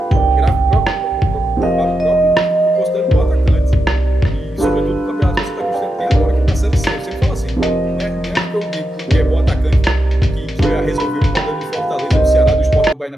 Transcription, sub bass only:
0.12 0.69 C2 loud
1.11 1.16 A#1 soft
1.22 1.58 A#1 medium
1.61 2.32 F1 loud
3.11 4.20 C2 loud
4.23 4.58 A1 medium
4.62 4.96 G1 loud
6.12 6.70 C2 loud
7.11 7.16 A#1 soft
7.22 7.58 A#1 medium
7.61 8.32 F1 loud
9.12 10.20 C2 loud
10.22 10.58 A1 medium
10.60 10.95 G1 loud
12.12 12.69 C2 medium

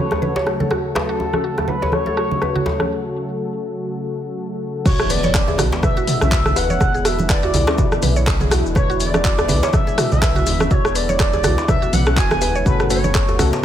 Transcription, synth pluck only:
0.00 0.10 F#4 medium
0.22 0.35 B4 medium
0.36 0.45 C#5 loud
0.60 0.70 A4 medium
0.71 0.83 F#4 loud
0.95 1.08 B4 medium
1.09 1.19 F#4 loud
1.33 1.43 C#4 medium
1.44 1.56 F#4 medium
1.68 1.82 B4 medium
1.82 1.92 C#5 loud
2.07 2.16 A4 medium
2.17 2.30 F#4 loud
2.42 2.54 B4 medium
2.55 2.65 F#4 loud
2.80 2.89 C#4 medium
4.86 4.98 F#4 medium
5.10 5.23 B4 medium
5.24 5.33 C#5 loud
5.48 5.58 G#4 medium
5.59 5.71 F#4 loud
5.83 5.96 B4 medium
5.97 6.06 F#4 loud
6.21 6.31 C#4 medium
6.32 6.44 F#4 medium
6.56 6.69 B4 medium
6.70 6.80 C#5 loud
6.94 7.04 G#4 medium
7.05 7.17 F#4 loud
7.29 7.42 B4 medium
7.43 7.53 F#4 loud
7.68 7.77 C#4 medium
7.78 7.91 F#4 medium
8.03 8.16 B4 medium
8.16 8.26 C#5 loud
8.41 8.50 G#4 medium
8.51 8.64 F#4 loud
8.76 8.88 B4 medium
8.90 8.99 F#4 loud
9.14 9.24 C#4 medium
9.25 9.37 F#4 medium
9.49 9.62 B4 medium
9.63 9.72 C#5 loud
9.87 9.97 G#4 medium
9.98 10.10 F#4 loud
10.22 10.35 B4 medium
10.36 10.45 F#4 loud
10.60 10.70 C#4 medium
10.71 10.83 F#4 medium
10.95 11.08 B4 medium
11.09 11.19 C#5 loud
11.34 11.43 G#4 medium
11.44 11.56 F#4 loud
11.68 11.81 B4 medium
11.82 11.92 F#4 loud
12.07 12.16 C#4 medium
12.17 12.30 F#4 medium
12.42 12.55 B4 medium
12.55 12.65 C#5 loud
12.66 12.78 F#4 medium
12.90 13.04 B4 medium
13.04 13.14 C#5 loud
13.29 13.38 A4 medium
13.39 13.52 F#4 loud

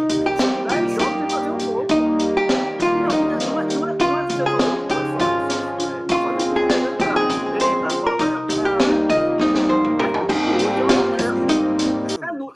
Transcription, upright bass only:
0.09 0.35 C2 medium
0.70 0.96 C3 medium
1.00 1.77 G2 medium
1.89 2.67 D#2 medium
2.80 3.05 D#2 medium
3.10 3.87 D#2 medium
4.00 4.25 C#2 medium
4.30 4.55 C#2 medium
4.90 5.15 C#3 medium
5.20 5.97 G#1 medium
6.10 6.87 A#1 medium
7.00 7.25 A#1 medium
7.30 8.07 A#1 medium
8.19 8.45 C2 medium
8.49 8.75 C2 medium
9.10 9.35 C3 medium
9.40 10.17 G2 medium
10.29 11.06 G#2 medium
11.19 11.45 G#2 medium
11.49 12.16 G#2 medium

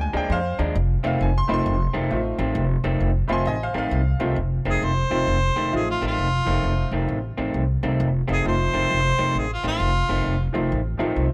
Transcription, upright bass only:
0.14 0.27 D2 medium
0.30 0.53 F2 medium
0.59 0.72 D#2 loud
0.75 0.98 F1 loud
1.04 1.17 F1 loud
1.21 1.43 F1 medium
1.49 1.62 F1 medium
1.66 1.89 F1 loud
1.94 2.08 F1 medium
2.11 2.34 A1 medium
2.39 2.52 A1 loud
2.55 2.78 F1 loud
2.84 2.97 F1 medium
3.00 3.24 F1 medium
3.29 3.43 F1 medium
3.46 3.69 A1 loud
3.74 3.88 A1 medium
3.91 4.14 C2 loud
4.20 4.33 C2 loud
4.36 4.59 F1 medium
4.65 4.79 F1 medium
4.82 5.05 F1 medium
5.11 5.24 F1 medium
5.27 5.50 F1 medium
5.56 5.69 F1 medium
5.73 5.96 A1 medium
6.02 6.15 A1 medium
6.18 6.41 F1 medium
6.47 6.60 F1 medium
6.63 6.86 F1 medium
6.91 7.05 F1 medium
7.09 7.31 A1 medium
7.38 7.51 A1 medium
7.54 7.77 C2 medium
7.83 7.96 C2 medium
8.00 8.23 F1 loud
8.29 8.42 F1 medium
8.45 8.68 F1 medium
8.74 8.87 F1 medium
8.91 9.13 F1 medium
9.19 9.32 F1 medium
9.35 9.58 A1 medium
9.63 9.77 A1 medium
9.80 10.03 F1 medium
10.09 10.22 F1 medium
10.26 10.49 F1 medium
10.55 10.68 F1 medium
10.72 10.94 A1 medium
11.00 11.13 A1 medium
11.16 11.33 C2 medium

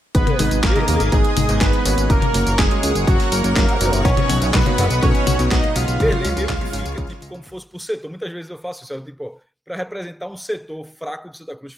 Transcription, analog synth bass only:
0.15 0.25 G#1 loud
0.39 0.49 G#1 medium
0.51 0.61 G#1 medium
0.64 0.73 G#1 loud
0.88 0.98 D#2 loud
1.00 1.10 G#1 medium
1.12 1.22 G#1 loud
1.37 1.47 G#1 loud
1.49 1.59 G#1 medium
1.61 1.71 G#1 loud
1.85 1.95 G#1 medium
1.98 2.08 G#1 medium
2.10 2.20 F#1 loud
2.34 2.44 F#1 medium
2.46 2.56 F#1 medium
2.59 2.69 F#1 loud
2.83 2.93 C#2 medium
2.95 3.05 F#1 medium
3.07 3.17 F#1 loud
3.32 3.42 F#1 medium
3.44 3.54 F#1 medium
3.56 3.66 F#1 loud
3.81 3.91 F#1 medium
3.93 4.03 F#1 medium
4.05 4.15 B1 loud
4.29 4.39 B1 loud
4.41 4.51 B1 medium
4.54 4.64 B1 loud
4.78 4.88 F#1 loud
4.90 5.00 B1 medium
5.03 5.13 B1 loud
5.27 5.37 B1 medium
5.39 5.49 B1 medium
5.51 5.61 B1 loud
5.76 5.86 B1 medium
5.88 5.98 B1 medium
6.00 6.10 C#2 loud
6.24 6.34 C#2 medium
6.37 6.47 C#2 medium
6.49 6.59 C#2 loud
6.73 6.83 G#1 loud
6.85 6.95 C#2 medium
6.98 7.08 C#2 loud
7.22 7.32 C#2 medium
7.34 7.44 C#2 medium
7.46 7.56 C#2 loud
7.71 7.81 C#2 loud
7.83 7.93 C#2 medium

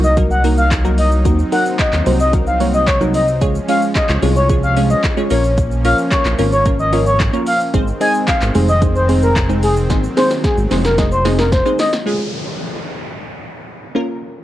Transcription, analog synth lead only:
0.04 0.16 D#5 medium
0.31 0.43 F#5 medium
0.58 0.70 F5 medium
0.98 1.10 D#5 medium
1.52 1.64 F#5 medium
1.79 1.91 D#5 medium
2.20 2.32 D#5 medium
2.47 2.59 F5 medium
2.74 2.86 D#5 medium
2.88 2.99 C#5 medium
3.15 3.27 D#5 medium
3.69 3.81 F5 medium
3.96 4.08 D#5 medium
4.36 4.48 C#5 medium
4.63 4.75 F5 medium
4.90 5.02 D#5 medium
5.31 5.43 C#5 medium
5.85 5.97 F5 medium
6.12 6.24 C#5 medium
6.52 6.64 C#5 medium
6.79 6.91 D#5 medium
7.06 7.18 C#5 medium
7.47 7.59 F5 medium
8.01 8.13 G#5 medium
8.28 8.40 F5 medium
8.69 8.81 D#5 medium
8.96 9.08 C5 medium
9.23 9.35 A#4 medium
9.63 9.75 G#4 medium
10.17 10.29 C5 medium
10.44 10.56 G#4 medium
10.85 10.97 A#4 medium
11.12 11.24 C5 medium
11.39 11.51 A#4 medium
11.52 11.64 C5 medium
11.79 11.91 D#5 medium

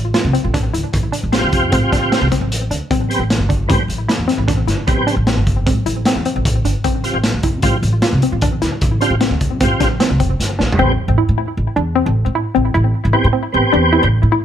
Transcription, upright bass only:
0.00 0.12 A1 medium
0.25 0.33 C2 medium
0.45 0.69 A1 medium
0.74 0.82 D2 medium
0.94 1.10 A1 medium
1.23 1.40 A1 medium
1.43 1.73 D2 medium
1.73 1.81 A2 medium
1.92 2.09 A1 medium
2.21 2.30 C2 medium
2.41 2.66 A1 medium
2.70 2.79 D2 medium
2.91 3.07 A1 medium
3.19 3.36 A1 medium
3.38 3.71 G1 medium
3.70 3.78 A2 medium
3.88 4.05 A1 medium
4.18 4.27 E2 medium
4.38 4.63 A1 medium
4.67 4.76 G1 medium
4.88 5.04 A1 medium
5.16 5.33 A1 medium
5.37 5.68 G1 medium
5.67 5.75 A2 medium
5.86 6.03 A1 medium
6.15 6.24 E2 medium
6.36 6.61 A1 medium
6.64 6.73 G1 medium
6.84 7.01 A1 medium
7.14 7.30 A1 medium
7.34 7.63 D2 medium
7.63 7.72 A2 medium
7.82 7.99 A1 medium
8.13 8.21 C2 medium
8.32 8.57 A1 medium
8.62 8.70 D2 medium
8.82 8.98 A1 medium
9.10 9.27 A1 medium
9.30 9.61 D2 medium
9.61 9.69 A2 medium
9.81 9.97 A1 medium
10.10 10.18 C2 medium
10.20 10.37 F1 medium
10.40 10.57 G1 medium
10.59 10.77 A1 medium
10.79 10.95 A1 medium
11.08 11.16 A1 medium
11.29 11.45 A2 medium
11.57 11.65 A1 medium
11.76 12.01 E2 medium
12.06 12.23 A1 medium
12.26 12.42 A2 medium
12.56 12.72 A1 medium
12.75 12.91 A1 medium
13.05 13.13 A1 medium
13.24 13.41 A2 medium
13.54 13.62 A1 medium
13.73 13.98 E2 medium
14.03 14.19 A1 medium
14.23 14.39 A2 medium

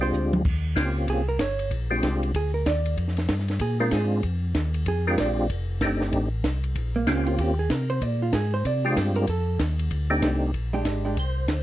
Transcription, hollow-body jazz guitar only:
0.03 0.31 C5 medium
1.10 1.28 G#4 medium
1.29 1.40 A#4 medium
1.41 1.69 C#5 medium
2.36 2.54 G#4 medium
2.54 2.65 A#4 medium
2.67 2.96 D5 loud
3.61 3.80 G#4 medium
3.80 3.92 A#4 medium
3.93 4.22 G#4 medium
4.88 5.06 G#4 medium
5.07 5.18 A#4 medium
5.20 5.48 D5 medium
6.96 7.08 A#3 medium
7.08 7.27 C#4 medium
7.27 7.39 F4 medium
7.40 7.59 G4 medium
7.59 7.72 G#4 medium
7.72 7.90 A#4 medium
7.90 8.03 C5 medium
8.03 8.21 D5 medium
8.22 8.33 F4 medium
8.35 8.53 G#4 medium
8.54 8.65 C5 loud
8.67 8.85 D5 medium
8.85 8.92 G4 loud
9.16 9.28 A#4 medium
9.30 9.58 A4 medium
10.73 11.03 G#3 medium
10.73 11.03 D4 medium
10.73 11.03 G4 medium
11.05 11.15 G#3 medium
11.05 11.16 D4 medium
11.05 11.16 G4 medium

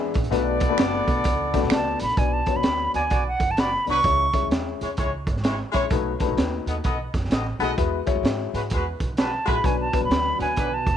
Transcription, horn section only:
0.00 0.12 B3 medium
0.00 0.11 G#4 medium
0.00 0.11 E5 medium
0.31 1.97 B3 medium
0.31 1.97 A4 medium
0.31 1.97 D5 medium
2.95 3.01 B3 medium
2.95 3.02 F#4 medium
2.95 3.02 D5 medium
3.11 3.23 B3 medium
3.11 3.24 F#4 medium
3.11 3.23 D5 medium
3.58 3.71 B3 medium
3.58 3.71 F#4 medium
3.58 3.71 D5 medium
3.89 3.99 F#3 medium
3.89 3.99 D4 medium
3.89 4.00 B4 medium
4.82 4.89 G#3 medium
4.82 4.89 E4 medium
4.82 4.89 C#5 medium
4.98 5.11 G#3 medium
4.98 5.10 E4 medium
4.98 5.10 C#5 medium
5.43 5.56 G#3 medium
5.43 5.56 E4 medium
5.43 5.56 C#5 medium
5.72 5.84 G#3 medium
5.72 5.83 E4 medium
5.72 5.84 C#5 loud
6.68 6.75 B3 medium
6.68 6.75 A4 medium
6.68 6.75 D#5 medium
6.84 6.97 B3 medium
6.84 6.97 A4 medium
6.84 6.97 D#5 medium
7.31 7.43 B3 medium
7.31 7.44 A4 medium
7.31 7.44 D#5 medium
7.61 7.71 B3 medium
7.61 7.72 A4 medium
7.61 7.72 D#5 medium
8.54 8.62 G#3 medium
8.54 8.61 F#4 medium
8.54 8.61 B4 medium
8.72 8.84 G#3 medium
8.72 8.84 F#4 medium
8.72 8.84 B4 medium
9.18 9.30 G#3 medium
9.18 9.30 F#4 medium
9.18 9.30 B4 medium
9.46 9.57 G#3 medium
9.46 9.57 F#4 medium
9.46 9.57 B4 medium
10.39 10.47 F#3 medium
10.39 10.47 D4 medium
10.39 10.47 B4 medium
10.57 10.70 F#3 medium
10.57 10.70 D4 medium
10.57 10.70 B4 medium

